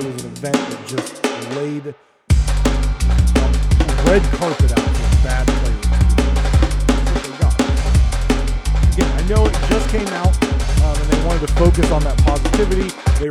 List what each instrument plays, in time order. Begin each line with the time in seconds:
0.01 closed hi-hat, shaker
0.18 sub bass A#1, closed hi-hat, shaker
0.36 closed hi-hat
0.45 shaker
0.53 sub bass A#1, snare, closed hi-hat, shaker
0.71 sub bass G1, closed hi-hat, shaker
0.89 sub bass G1, closed hi-hat, shaker
0.98 snare
1.06 closed hi-hat, shaker
1.15 shaker
1.24 snare, closed hi-hat, shaker
1.42 closed hi-hat, shaker
1.51 snare
2.30 sub bass G1, kick, closed hi-hat, crash, ride, shaker
2.48 snare, closed hi-hat, ride, shaker
2.57 closed hi-hat
2.65 snare, closed hi-hat, ride, shaker
2.74 closed hi-hat, ride
2.83 closed hi-hat, ride, shaker
3.00 sub bass A#1, closed hi-hat, ride, shaker
3.09 snare
3.18 kick, closed hi-hat, ride
3.27 shaker
3.35 sub bass A#1, snare, closed hi-hat, ride, shaker
3.53 sub bass G1, snare, closed hi-hat, ride, shaker
3.63 closed hi-hat
3.71 sub bass G1, kick, closed hi-hat, ride, shaker
3.80 snare, ride
3.88 snare, closed hi-hat, ride, shaker
3.98 snare, closed hi-hat, ride
4.06 snare, closed hi-hat, ride, shaker
4.15 snare, closed hi-hat, ride
4.24 snare, closed hi-hat, ride, shaker
4.33 snare
4.42 snare, closed hi-hat, ride, shaker
4.46 snare, ride
4.51 snare, ride
4.59 kick, closed hi-hat, ride
4.68 shaker
4.76 snare, closed hi-hat, ride, shaker
4.86 kick, snare
4.94 sub bass G1, snare, closed hi-hat, open hi-hat, shaker
5.04 sub bass C2, snare, closed hi-hat
5.12 sub bass G1, kick, closed hi-hat, ride, shaker
5.29 snare, closed hi-hat, ride, shaker
5.39 closed hi-hat
5.48 snare, closed hi-hat, ride, shaker
5.57 closed hi-hat, ride
5.65 closed hi-hat, ride, shaker
5.82 sub bass A#1, closed hi-hat, ride, shaker
5.92 snare
6.01 kick, closed hi-hat, ride
6.10 shaker
6.18 sub bass A#1, snare, closed hi-hat, ride, shaker
6.36 sub bass G1, snare, closed hi-hat, ride, shaker
6.45 snare, closed hi-hat, ride
6.53 sub bass G1, kick, snare, closed hi-hat, ride, shaker
6.62 snare, ride
6.71 closed hi-hat, ride, shaker
6.80 closed hi-hat, shaker
6.89 snare, closed hi-hat, ride, shaker
6.97 closed hi-hat, ride
7.07 snare, closed hi-hat, ride, shaker
7.15 snare, ride
7.24 closed hi-hat, ride, shaker
7.33 snare
7.41 kick, closed hi-hat, ride, shaker
7.51 shaker
7.59 snare, closed hi-hat, ride, shaker
7.68 kick, snare
7.77 sub bass G1, snare, closed hi-hat, open hi-hat, shaker
7.86 sub bass C2, snare, closed hi-hat
7.95 sub bass F1, kick, closed hi-hat, ride, shaker
8.12 snare, closed hi-hat, ride, shaker
8.21 closed hi-hat
8.30 snare, closed hi-hat, ride, shaker
8.39 closed hi-hat, ride
8.47 closed hi-hat, ride, shaker
8.65 sub bass G#1, closed hi-hat, ride, shaker
8.75 snare
8.83 kick, closed hi-hat, ride
8.92 shaker
9.01 sub bass G1, snare, closed hi-hat, ride, shaker
9.18 sub bass F1, snare, closed hi-hat, ride, shaker
9.28 closed hi-hat
9.36 sub bass F1, kick, closed hi-hat, ride, shaker
9.45 snare, ride
9.54 snare, closed hi-hat, ride, shaker
9.62 snare, closed hi-hat, ride
9.71 snare, closed hi-hat, ride, shaker
9.80 snare, closed hi-hat, ride
9.89 snare, closed hi-hat, ride, shaker
9.98 snare
10.06 snare, closed hi-hat, ride, shaker
10.11 snare, ride
10.15 snare, ride
10.24 kick, closed hi-hat, ride
10.33 shaker
10.42 snare, closed hi-hat, ride, shaker
10.50 kick, snare
10.59 sub bass F1, snare, closed hi-hat, open hi-hat, shaker
10.69 sub bass A#1, snare, closed hi-hat
10.77 sub bass F1, kick, closed hi-hat, ride, shaker
10.95 snare, closed hi-hat, ride, shaker
11.04 closed hi-hat
11.12 snare, closed hi-hat, ride, shaker
11.21 closed hi-hat, ride
11.30 snare, closed hi-hat, ride, shaker
11.48 sub bass G#1, snare, closed hi-hat, ride, shaker
11.56 snare, ride
11.65 kick, closed hi-hat
11.74 snare, ride, shaker
11.83 sub bass G1, snare, closed hi-hat, ride, shaker
12.00 sub bass F1, snare, closed hi-hat, ride, shaker
12.10 closed hi-hat
12.18 sub bass F1, kick, closed hi-hat, ride, shaker
12.27 snare, ride
12.36 closed hi-hat, ride, shaker
12.45 snare, closed hi-hat, shaker
12.53 snare, closed hi-hat, ride, shaker
12.63 closed hi-hat, ride
12.70 snare, closed hi-hat, ride, shaker
12.80 snare
12.89 closed hi-hat, ride, shaker
12.98 snare
13.06 kick, snare, closed hi-hat, ride, shaker
13.15 snare, shaker